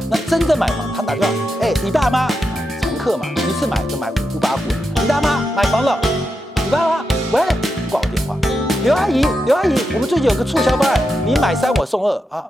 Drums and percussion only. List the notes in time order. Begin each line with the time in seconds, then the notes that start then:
0.01 closed hi-hat
0.14 snare
0.27 closed hi-hat
0.41 kick, closed hi-hat
0.54 closed hi-hat
0.68 kick, closed hi-hat
0.81 closed hi-hat
0.95 closed hi-hat
1.08 closed hi-hat
1.22 snare
1.36 closed hi-hat
1.48 closed hi-hat
1.63 closed hi-hat
1.75 kick, closed hi-hat
1.89 closed hi-hat
2.02 kick, closed hi-hat
2.16 closed hi-hat
2.29 snare
2.42 kick, closed hi-hat
2.56 closed hi-hat
2.70 closed hi-hat
2.83 kick, closed hi-hat
2.96 closed hi-hat
3.10 closed hi-hat
3.23 closed hi-hat
3.37 snare
3.50 closed hi-hat
3.62 closed hi-hat
3.76 kick, closed hi-hat
3.89 closed hi-hat
4.03 closed hi-hat
4.17 kick, closed hi-hat
4.30 closed hi-hat
4.43 snare
4.57 snare, closed hi-hat
4.70 kick, closed hi-hat
4.84 closed hi-hat
4.97 kick, snare, crash
5.23 kick, snare
5.63 kick, snare
6.04 kick, snare
6.57 kick, snare, crash
7.10 kick, crash
7.37 closed hi-hat
7.50 kick
7.63 snare, closed hi-hat
7.89 closed hi-hat
8.03 kick
8.17 kick, closed hi-hat
8.43 kick, closed hi-hat
8.70 snare, closed hi-hat
8.83 snare
8.96 closed hi-hat
9.23 kick, closed hi-hat
9.49 closed hi-hat
9.76 snare, closed hi-hat
10.02 closed hi-hat
10.30 kick, closed hi-hat
10.57 snare, closed hi-hat
10.69 kick
10.82 snare, closed hi-hat
10.96 kick, snare
11.09 closed hi-hat
11.36 kick, closed hi-hat
11.62 closed hi-hat
11.76 kick